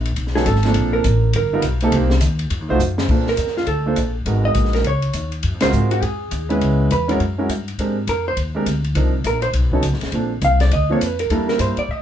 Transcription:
Already playing: upright bass A#1
0.05 ride
0.16 upright bass B1, kick, ride
0.27 snare
0.35 grand piano F#3 B3 C#4 D#4 A4, hollow-body jazz guitar G#4, snare
0.46 upright bass G#1, hollow-body jazz guitar A4, kick, hi-hat pedal, ride
0.55 snare
0.63 grand piano F3 A#3 C4 D4 A4, snare, ride
0.74 upright bass A#1, kick, ride
0.93 hollow-body jazz guitar A#4
1.04 upright bass A1, kick, hi-hat pedal, ride
1.33 upright bass G1, hollow-body jazz guitar A#4, kick, ride
1.53 grand piano G3 B3 D#4 F4 A#4
1.62 upright bass B1, kick, hi-hat pedal, ride
1.81 grand piano A#3 C4 D#4 G4 A4, ride
1.92 upright bass C2, grand piano A#3 C4 D#4 G4 C5, kick, ride
2.10 snare
2.21 upright bass D#2, kick, hi-hat pedal, ride
2.39 ride
2.50 upright bass F2, kick, ride
2.61 upright bass D#2
2.69 upright bass C2, grand piano A3 D#4 F4 F#4 C5
2.79 upright bass F#2, hi-hat pedal
2.98 snare
3.09 upright bass A#2, grand piano A#3 D4 F4 A4 C5, kick, crash
3.27 hollow-body jazz guitar A#4, snare
3.37 upright bass F2, kick, hi-hat pedal, ride
3.47 snare
3.57 hollow-body jazz guitar F4, snare
3.67 upright bass D2, hollow-body jazz guitar A4, kick, ride
3.86 grand piano A#3 D4 F4 A4 C5
3.96 upright bass A#1, kick, hi-hat pedal, ride
4.26 upright bass G#1, grand piano G#3 B3 D#4 F#4 A#4, kick, ride
4.45 hollow-body jazz guitar D#5
4.55 upright bass A#1, kick, hi-hat pedal, ride
4.65 snare
4.73 hollow-body jazz guitar A#4, snare, ride
4.84 upright bass C#2, hollow-body jazz guitar C#5, kick, ride
5.02 ride
5.13 upright bass D#2, kick, hi-hat pedal, ride
5.32 ride
5.43 upright bass F#2, kick, ride
5.54 upright bass F2
5.60 upright bass C#2, grand piano G#3 C4 F4 F#4 A#4, hollow-body jazz guitar C5, snare, ride
5.72 upright bass G#2, hi-hat pedal
5.91 hollow-body jazz guitar F#4, ride
6.02 upright bass F2, hollow-body jazz guitar G#4, kick, ride
6.31 upright bass D#2, kick, hi-hat pedal, ride
6.49 grand piano G#3 B3 C#4 E4 B4, ride
6.61 upright bass C#2, kick, ride
6.91 upright bass E2, hollow-body jazz guitar B4, kick, hi-hat pedal, ride
7.08 grand piano G#3 C#4 E4 F#4 A#4, hollow-body jazz guitar C#5, ride
7.20 upright bass F#2, kick, ride
7.38 grand piano G#3 C#4 E4 F#4 A#4
7.49 upright bass G2, kick, hi-hat pedal, ride
7.68 ride
7.78 upright bass G#2, grand piano G#3 C4 D4 G4 A#4, kick, ride
8.07 upright bass F2, hollow-body jazz guitar A#4, kick, hi-hat pedal, ride
8.28 hollow-body jazz guitar C5
8.37 upright bass D#2, kick, ride
8.55 grand piano G#3 C4 D4 G4 A#4
8.66 upright bass D2, kick, hi-hat pedal, ride
8.84 ride
8.95 upright bass C2, grand piano F3 C4 D4 D#4 A#4, kick, ride
9.24 upright bass A#1, hollow-body jazz guitar A#4, kick, hi-hat pedal, ride
9.42 hollow-body jazz guitar C5, ride
9.53 upright bass B1, kick, ride
9.72 grand piano F#3 B3 C#4 D#4 A4, kick
9.82 upright bass C#2, kick, hi-hat pedal, ride
9.93 upright bass B1, snare
10.01 upright bass A1, snare, ride
10.12 upright bass A#1, grand piano F3 A#3 C4 D4 A4, kick, ride
10.41 upright bass C2, hollow-body jazz guitar F5, kick, hi-hat pedal, ride
10.60 hollow-body jazz guitar D5, snare, ride
10.71 upright bass D2, hollow-body jazz guitar D#5, kick, ride
10.90 grand piano F3 A#3 C4 D4 A4, hollow-body jazz guitar C#5
11.01 upright bass F2, hollow-body jazz guitar B4, kick, hi-hat pedal, ride
11.19 hollow-body jazz guitar A#4, ride
11.30 upright bass E2, grand piano G3 A#3 D4 E4 A#4, hollow-body jazz guitar A4, kick, ride
11.48 hollow-body jazz guitar A#4, snare
11.59 upright bass G2, hollow-body jazz guitar C5, kick, hi-hat pedal, ride
11.77 hollow-body jazz guitar D5, muted upright bass stroke, ride
11.88 upright bass A2, hollow-body jazz guitar D#5

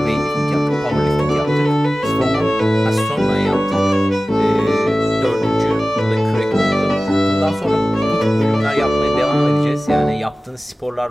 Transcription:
Already playing: tuba D2, upright piano D3 D4, fiddle D5
0.00 upright piano F#4 A4
0.17 upright piano D4 F#4 A4
0.35 tuba D3, upright piano A3
0.53 upright piano D4 F#4 A4
0.70 upright piano D4 F#4 A4, fiddle B4
0.89 tuba D2, upright piano D3, fiddle A4
1.19 fiddle C#5
1.29 upright piano D4 F#4 A4, fiddle D5
1.46 tuba D3, upright piano D4 F#4 A4, fiddle B4
1.65 fiddle A4
1.84 fiddle B4
2.03 tuba A1, upright piano A3, fiddle C#5
2.21 fiddle E5
2.34 fiddle D5
2.39 upright piano E4 A4 C#5, fiddle C#5
2.59 tuba A2, upright piano E4 A4 C#5, fiddle B4
2.97 fiddle C#5
3.16 tuba G1, upright piano G3, fiddle B4
3.45 fiddle A4
3.52 upright piano D4 G4 B4, fiddle C#5
3.71 tuba G2, upright piano D4 G4 B4, fiddle D5
3.92 fiddle C#5
4.10 fiddle B4
4.28 tuba A1, upright piano A3, fiddle A4
4.58 fiddle C#5
4.65 upright piano D4 E4 A4, fiddle D5
4.84 tuba A1, upright piano A3, fiddle E5
5.22 upright piano E4 A4 C#5, fiddle B4
5.41 tuba A1, upright piano E4 A4 C#5, fiddle A4
5.70 fiddle C#5
5.79 fiddle D5
5.96 tuba A2, upright piano A3, fiddle B4
6.17 fiddle A4
6.33 upright piano E4 A4 C#5, fiddle B4
6.52 tuba G1, upright piano G3, fiddle E5
6.72 fiddle D5
6.89 upright piano D4 G4 B4, fiddle E5
7.07 tuba G2, upright piano D4 G4 B4, fiddle E5
7.47 fiddle B4
7.64 tuba A1, upright piano A3, fiddle A4
7.95 fiddle C#5
8.01 upright piano E4 A4 C#5, fiddle D5
8.19 tuba A2, upright piano E4 A4 C#5, fiddle B4
8.41 fiddle A4
8.54 fiddle D5
8.60 fiddle E5
8.77 tuba D2, upright piano D3, fiddle D5
9.14 upright piano D4 F#4 A4
9.32 tuba D3, upright piano D4 F#4 A4
9.88 upright piano D2 A2 D3 A3 F#4 D5, tuba D2, fiddle F#5

